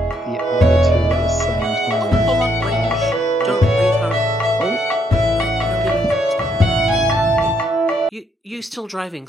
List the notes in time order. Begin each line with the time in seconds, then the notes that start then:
Already playing: G#3 E4 G#4 C#5
0.11 B2 G#3 E4 G#4, bodhran
0.39 B4, bodhran
0.61 E1 B2 G#3 E4 G#4 C#5, bodhran
0.89 D5
1.10 B2 G#3 E4 G#4 E5, bodhran
1.39 B2 G#3 E4 G#4 E5, bodhran
1.61 B2 G#3 E4 G#4 F#5, bodhran
1.90 B2 G#3 E4 G#4 E5, bodhran
2.11 A1 C#3 B3 E4 A4 E5, bodhran
2.41 F#5
2.60 C#3 B3 E4 A4 E5, bodhran
2.72 F#5
2.84 E5
2.90 C#3 B3 E4 A4, bodhran
3.01 C#5
3.10 C#3 B3 E4 A4 B4, bodhran
3.40 C#3 B3 E4 A4 B4, bodhran
3.61 A1 C#3 A3 F#4 A4 C#5, bodhran
3.90 D5
4.11 C#3 A3 F#4 A4 E5, bodhran
4.40 E5, bodhran
4.61 C#3 A3 F#4 A4 F#5, bodhran
4.90 E5, bodhran
5.11 A1 C#3 A3 E4 B4 E5, bodhran
5.40 F#5, bodhran
5.60 C#3 A3 E4 B4 E5, bodhran
5.90 D5, bodhran
6.10 C#3 A3 E4 B4 C#5, bodhran
6.39 C#3 A3 E4 B4 E5, bodhran
6.60 A1 E3 A3 E4 B4 F#5, bodhran
6.89 G#5
7.09 E3 A3 E4 B4 A5, bodhran
7.38 A5, bodhran
7.60 E3 A3 E4 B4, bodhran
7.88 E3 A3 E4 B4 D5, bodhran